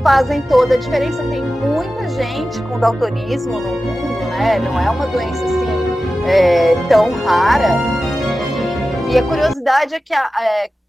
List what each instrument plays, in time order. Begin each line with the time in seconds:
Already playing: violin section G#4
0.00 double bass section F2, viola section G#3
0.10 double bass section A#1, cello section A#2, bassoon F3, viola section C#4 F4, violin section A#4 A#5, clarinet A#4, french horn section A#4, flute C#5, oboe F5
0.29 double bass section A#1, cello section A#2, viola section C#4 F4
0.48 double bass section A#1, cello section A#2, viola section C#4 F4, french horn section F4, clarinet C5, violin section C5 C6, flute D#5
0.67 double bass section A#1, cello section A#2, viola section C#4 F4
0.85 double bass section A#1, cello section A#2, viola section C#4 F4, violin section A#4 A#5, clarinet A#4, flute C#5
1.04 double bass section A#1, cello section A#2, viola section C#4 F4
1.22 double bass section A#1, cello section A#2, viola section C#4 F4
1.40 double bass section A#1, cello section A#2, viola section C#4 F4, violin section G#4 G#5, clarinet G#4, flute C5
1.60 double bass section A1, cello section A2, viola section D#4 F4, french horn section A4, violin section A4 A5, clarinet A4, flute C5, oboe D#5
1.79 double bass section A1, cello section A2, viola section D#4 F4
1.98 double bass section A1, cello section A2, viola section D#4 F4, violin section F4 F5, clarinet F4, flute A4, french horn section C5
2.16 double bass section A1, cello section A2, viola section D#4 F4
2.35 double bass section A1, cello section A2, viola section D#4 F4, french horn section A4
2.53 double bass section A1, cello section A2, viola section D#4 F4
2.72 double bass section A1, cello section A2, viola section D#4 F4, french horn section F4
2.91 double bass section A1, cello section A2, viola section D#4 F4
3.09 double bass section A#1, cello section A#2, bassoon F3, viola section C#4 F4, french horn section F4, oboe C#5
3.28 double bass section A#1, cello section A#2, viola section C#4 F4
3.46 double bass section A#1, cello section A#2, viola section C#4 F4, clarinet A#4, violin section A#4 A#5, flute C#5
3.65 double bass section A#1, cello section A#2, viola section C#4 F4
3.82 double bass section A#1, cello section A#2, viola section C#4 F4, clarinet C#5, violin section C#5 C#6, flute F5
4.01 double bass section A#1, cello section A#2, viola section C#4 F4
4.19 double bass section A#1, cello section A#2, viola section C#4 F4, clarinet C5, violin section C5 C6, flute D#5
4.38 double bass section A#1, cello section A#2, viola section C#4 F4, clarinet A#4, violin section A#4 A#5, flute C#5
4.56 cello section D#2, double bass section D#2, bassoon F#3, viola section C4 F#4, french horn section D#4, clarinet G#4, violin section G#4 G#5, oboe C5, flute C5
4.75 cello section D#2, double bass section D#2, viola section C4 F#4
4.93 cello section D#2, double bass section D#2, viola section C4 F#4, clarinet F#4, violin section F#4 F#5, flute C5
5.12 cello section D#2, double bass section D#2, viola section C4 F#4
5.29 cello section D#2, double bass section D#2, viola section C4 F#4, clarinet F#4, french horn section F#4, violin section F#4 F#5, flute C5
5.48 double bass section D#2, cello section D#2, viola section C4 F#4
5.65 cello section D#2, double bass section D#2, viola section C4 F#4, french horn section A#4
5.84 cello section D#2, double bass section D#2, viola section C4 F#4
6.02 double bass section F1, cello section F2, timpani F2, bassoon F3, viola section C4 F4, french horn section G#4, clarinet G#4, violin section G#4 G#5, flute C5
6.20 double bass section F1, cello section F2, viola section C4 F4
6.38 double bass section F1, cello section F2, viola section C4 F4, french horn section C5
6.56 double bass section F1, cello section F2, viola section C4 F4, clarinet C#5, violin section C#5 C#6, flute F5
6.74 double bass section F1, cello section F2, viola section C4 F4, french horn section A#4, violin section C5 C6, clarinet C5, flute F5
6.93 double bass section F1, cello section F2, viola section C4 F4
7.01 violin section D#5 D#6, clarinet D#5, flute G5
7.10 double bass section F1, cello section F2, viola section C4 F4, french horn section G#4, violin section F5 F6, clarinet F5, flute G#5
7.28 double bass section F1, cello section F2, viola section C4 F4, violin section G5 G6, clarinet G5, flute A#5
7.46 double bass section C#2, cello section C#3, viola section A#3 F4, french horn section A#4, oboe C#5, violin section F5 F6, clarinet F5, flute A#5
7.65 double bass section C#2, cello section C#3, viola section A#3 F4
7.83 double bass section C#2, cello section C#3, viola section A#3 F4, french horn section C#4
8.01 double bass section C#2, cello section C#3, viola section A#3 F4, violin section D#5 D#6, clarinet D#5, flute G5
8.19 double bass section C#2, cello section C#3, viola section A#3 F4, violin section C#5 C#6, clarinet C#5, flute F5
8.37 double bass section C#2, cello section C#3, viola section A#3 F4, clarinet C5, violin section C5 C6, flute D#5
8.55 double bass section C#2, cello section C#3, viola section A#3 F4, french horn section F4, clarinet F4, violin section F4 F5, flute A#4
8.73 double bass section C#2, cello section C#3, viola section A#3 F4
8.92 double bass section C2, cello section C3, bassoon E3, viola section G3 E4, french horn section E4, clarinet G4, violin section G4 G5, flute C5, oboe C5
9.11 double bass section C2, cello section C3, viola section G3 E4
9.29 double bass section C2, cello section C3, viola section G3 E4, clarinet G#4, violin section G#4 G#5, flute C5, french horn section C5
9.48 double bass section C2, cello section C3, viola section G3 E4